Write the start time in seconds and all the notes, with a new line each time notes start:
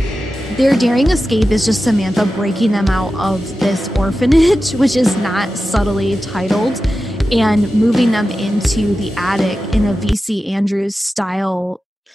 0.34 open hi-hat
0.70 snare, open hi-hat
1.06 kick, open hi-hat
1.42 kick, open hi-hat
1.79 open hi-hat
2.14 snare, open hi-hat
2.51 open hi-hat
2.87 kick, open hi-hat
3.24 open hi-hat
3.59 snare, open hi-hat
3.96 kick, open hi-hat
4.32 kick, open hi-hat
4.68 open hi-hat
5.04 snare, open hi-hat
5.40 open hi-hat
5.76 kick, open hi-hat
6.12 open hi-hat
6.48 snare, open hi-hat
6.84 kick, open hi-hat
7.20 kick, open hi-hat
7.57 open hi-hat
7.92 snare, open hi-hat
8.29 open hi-hat
8.65 kick, open hi-hat
9.01 open hi-hat
9.37 snare, open hi-hat
9.73 kick, open hi-hat
10.09 kick, open hi-hat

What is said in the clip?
their daring escape is just Samantha breaking them out of this orphanage, which is not subtly titled, and moving them into the attic in a VC Andrews style